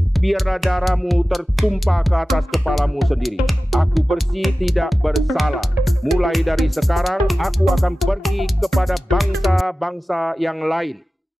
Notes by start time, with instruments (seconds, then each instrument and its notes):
0.06 sub bass F1
0.16 kick
0.39 sub bass F1, closed hi-hat
0.63 finger snap, kick
0.77 sub bass D#1
0.87 sub bass G#1, closed hi-hat
1.11 kick
1.25 sub bass F1
1.35 closed hi-hat
1.49 sub bass F1
1.59 finger snap, kick
1.73 sub bass D#1
1.82 sub bass F2, closed hi-hat
1.96 sub bass F1
2.06 kick
2.30 sub bass F1, synth arpeggio sound C4, closed hi-hat
2.54 finger snap, kick
2.68 sub bass D#1, synth arpeggio sound F4
2.78 sub bass G#1, closed hi-hat
3.01 synth arpeggio sound F4, kick
3.15 sub bass F1
3.25 closed hi-hat
3.39 sub bass F1, synth arpeggio sound C4
3.49 finger snap, kick
3.63 sub bass D#1
3.73 sub bass F2, synth arpeggio sound F4, closed hi-hat
3.87 sub bass F1
3.97 kick
4.11 synth arpeggio sound F4
4.21 sub bass F1, closed hi-hat
4.44 synth arpeggio sound C4, finger snap, kick
4.58 sub bass D#1
4.68 sub bass G#1, closed hi-hat
4.82 synth arpeggio sound F4
4.92 kick
5.06 sub bass F1
5.16 sub bass F1, synth arpeggio sound D#4, closed hi-hat
5.30 synth arpeggio sound C4
5.39 synth arpeggio sound D#4, finger snap, kick
5.53 synth arpeggio sound F4
5.63 sub bass F1, closed hi-hat
5.77 sub bass F1, synth arpeggio sound C5
5.87 synth arpeggio sound F4, kick, cabasa
6.11 sub bass F1, synth arpeggio sound G4, closed hi-hat
6.25 synth arpeggio sound F4
6.35 finger snap, kick, cabasa
6.49 sub bass D#1
6.59 sub bass G#1, synth arpeggio sound C4, closed hi-hat
6.73 cabasa
6.82 kick, cabasa
6.96 sub bass F1, synth arpeggio sound F4, cabasa
7.06 closed hi-hat
7.20 sub bass F1, synth arpeggio sound G4
7.30 synth arpeggio sound F4, finger snap, kick, cabasa
7.44 sub bass D#1, cabasa
7.54 sub bass F2, closed hi-hat
7.67 sub bass F1, synth arpeggio sound C4, cabasa
7.78 kick, cabasa
8.01 sub bass F1, synth arpeggio sound F4, closed hi-hat
8.25 synth arpeggio sound G4, finger snap, kick, cabasa
8.39 sub bass D#1, synth arpeggio sound F4
8.49 sub bass G#1, closed hi-hat
8.63 cabasa
8.73 synth arpeggio sound C4, kick, cabasa
8.87 sub bass F1, cabasa
8.97 closed hi-hat
9.11 sub bass F1, synth arpeggio sound F4
9.20 finger snap, kick, cabasa
9.34 sub bass D#1, synth arpeggio sound G4, cabasa
9.44 sub bass F2, synth arpeggio sound F4, closed hi-hat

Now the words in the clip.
biarlah darahmu tertumpah ke atas kepalamu sendiri. Aku bersih tidak bersalah. Mulai dari sekarang aku akan pergi kepada bangsa-bangsa yang lain.